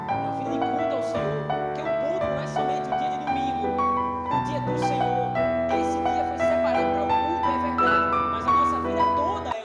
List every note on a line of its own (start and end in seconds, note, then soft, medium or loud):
0.00 0.12 D2 medium
0.00 0.12 F#3 soft
0.00 0.12 A3 soft
0.00 0.13 D4 soft
0.00 0.12 F#5 medium
0.00 0.13 A5 medium
0.00 0.12 B5 medium
0.09 0.44 A1 medium
0.09 0.62 G5 medium
0.46 1.13 A#3 soft
0.46 1.13 C#4 soft
0.46 1.13 E4 soft
0.62 0.80 F#5 medium
0.79 1.15 E5 medium
1.15 1.50 D2 medium
1.15 1.51 D5 medium
1.50 2.19 A3 soft
1.50 2.19 D4 soft
1.50 2.19 F#4 soft
1.50 1.87 F#5 medium
1.85 2.21 E5 medium
2.21 2.56 D2 medium
2.21 2.57 D5 medium
2.56 3.25 A3 soft
2.56 3.25 D4 soft
2.56 3.26 F#4 soft
2.56 2.90 F#5 medium
2.92 3.28 F#5 medium
3.27 3.63 E2 medium
3.27 3.80 G5 medium
3.64 4.29 G3 soft
3.64 4.29 B3 soft
3.64 4.29 B4 soft
3.78 3.97 C#6 loud
3.97 4.24 B5 medium
4.26 4.33 B5 medium
4.31 4.66 B1 medium
4.31 4.84 A5 medium
4.66 5.33 F#3 soft
4.66 5.33 D#4 soft
4.66 5.34 B4 medium
4.82 5.02 G5 medium
5.01 5.36 F#5 medium
5.35 5.70 E2 medium
5.35 5.71 E5 loud
5.70 6.38 G3 soft
5.70 6.38 E4 medium
5.70 6.38 B4 medium
5.70 6.06 G5 medium
6.05 6.41 F#5 medium
6.40 6.75 E2 medium
6.40 6.75 E5 loud
6.74 7.42 G3 medium
6.74 7.42 E4 medium
6.74 7.42 B4 medium
6.74 7.11 G5 loud
7.10 7.45 A5 loud
7.43 7.79 E2 medium
7.43 7.78 B5 medium
7.78 8.46 G3 medium
7.78 8.46 E4 medium
7.78 8.47 B4 medium
7.78 7.86 E6 loud
7.87 7.93 F#6 loud
7.91 8.14 E6 loud
8.13 8.49 D6 loud
8.48 8.83 E2 medium
8.48 9.00 C#6 loud
8.84 9.49 G3 medium
8.84 9.49 E4 medium
8.84 9.49 B4 medium
8.99 9.52 B5 loud